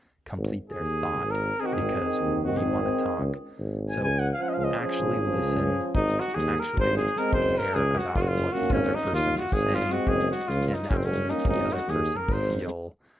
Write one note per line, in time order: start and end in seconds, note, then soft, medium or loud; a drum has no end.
0.37 0.50 G#1 medium
0.70 1.32 G#4 medium
0.79 1.23 D#2 medium
1.21 1.52 G#1 medium
1.31 1.62 A#4 medium
1.60 2.01 D#3 medium
1.60 2.00 C4 soft
1.60 1.67 G#4 medium
1.66 1.74 F#4 medium
1.73 2.39 G#4 medium
1.79 1.91 G#1 medium
2.01 2.42 D#3 medium
2.01 2.42 C4 soft
2.21 2.63 D#2 medium
2.43 2.82 D#3 medium
2.43 2.81 C4 medium
2.43 2.59 F#4 medium
2.57 2.91 G#1 medium
2.57 3.26 G#4 medium
2.82 3.16 D#3 medium
2.82 3.15 C4 medium
3.18 3.30 C#2 medium
3.59 4.03 G#1 medium
3.90 4.00 G#5 medium
4.01 4.31 C#2 medium
4.01 4.21 G#5 medium
4.19 4.28 F#5 medium
4.33 4.43 F5 medium
4.38 4.79 F3 soft
4.38 4.78 C#4 soft
4.38 4.50 F#5 medium
4.49 4.55 D#5 medium
4.54 4.59 F5 medium
4.58 4.70 C#2 medium
4.58 4.65 F5 medium
4.64 4.81 D#5 medium
4.80 5.21 F3 soft
4.80 5.20 C#4 soft
4.80 5.86 G#4 medium
4.99 5.42 G#1 medium
5.21 5.60 F3 soft
5.21 5.59 C#4 soft
5.41 5.70 C#2 medium
5.61 5.95 F3 soft
5.61 5.94 C#4 soft
5.95 6.17 G#1 medium
5.95 6.21 D#4 medium
5.95 kick medium
6.07 snare soft
6.19 6.36 F#4 medium
6.19 snare soft
6.28 snare soft
6.34 6.58 D#2 medium
6.34 6.61 G#4 medium
6.34 snare soft
6.60 6.77 A#4 medium
6.60 snare soft
6.77 7.07 G#1 medium
6.77 6.96 C5 medium
6.77 kick medium
6.97 7.20 G#4 medium
6.97 snare soft
7.06 snare soft
7.15 7.56 G#3 medium
7.15 7.55 C4 medium
7.15 7.33 A#4 medium
7.15 snare soft
7.33 7.56 F#1 medium
7.33 7.60 C5 medium
7.33 kick medium
7.46 snare soft
7.58 7.76 A#4 medium
7.58 snare soft
7.66 snare soft
7.74 7.97 C#2 medium
7.74 7.99 G#4 medium
7.74 snare soft
7.98 8.15 F#4 medium
7.98 snare soft
8.15 8.45 F#1 medium
8.15 8.22 F4 medium
8.15 kick medium
8.21 8.29 F#4 medium
8.27 8.54 F4 medium
8.36 snare soft
8.52 8.93 A#3 medium
8.52 8.93 C#4 medium
8.52 8.73 F#4 medium
8.52 snare soft
8.70 8.93 G#1 medium
8.70 8.96 C#4 medium
8.70 kick medium
8.83 snare soft
8.95 9.12 D#4 medium
8.95 snare soft
9.04 snare soft
9.12 9.35 D#2 medium
9.12 9.35 F4 loud
9.12 snare soft
9.36 9.55 F#4 medium
9.36 snare soft
9.52 9.83 G#1 medium
9.52 9.76 G#4 medium
9.52 kick medium
9.74 9.93 F4 medium
9.74 snare soft
9.80 snare soft
9.88 10.31 G#3 soft
9.88 10.30 C4 medium
9.88 10.10 F#4 medium
9.88 snare soft
10.07 10.31 F#1 medium
10.07 10.31 G#4 medium
10.07 kick medium
10.19 snare soft
10.31 10.49 F#4 medium
10.31 snare soft
10.39 snare soft
10.48 10.72 C#2 medium
10.48 10.67 F4 medium
10.48 snare soft
10.61 snare soft
10.67 10.75 F4 medium
10.73 10.91 D#4 medium
10.73 snare soft
10.82 snare soft
10.89 11.21 F#1 medium
10.89 10.98 C#4 medium
10.89 kick medium
10.96 11.06 C4 medium
11.01 11.31 C#4 medium
11.01 snare soft
11.12 snare soft
11.27 11.68 A#3 soft
11.27 11.68 C#4 soft
11.27 11.47 D#4 medium
11.27 snare soft
11.38 snare soft
11.45 11.69 G#1 medium
11.45 11.74 D#4 medium
11.45 kick medium
11.58 snare soft
11.69 snare soft
11.73 11.91 F#4 medium
11.77 snare soft
11.87 12.10 D#2 medium
11.87 12.18 G#4 medium
11.87 snare soft
12.16 12.34 A#4 medium
12.28 12.59 G#1 medium
12.28 kick medium
12.33 12.52 C5 medium
12.49 snare soft
12.57 snare soft
12.65 12.73 G#3 medium
12.65 12.73 C4 soft
12.65 snare soft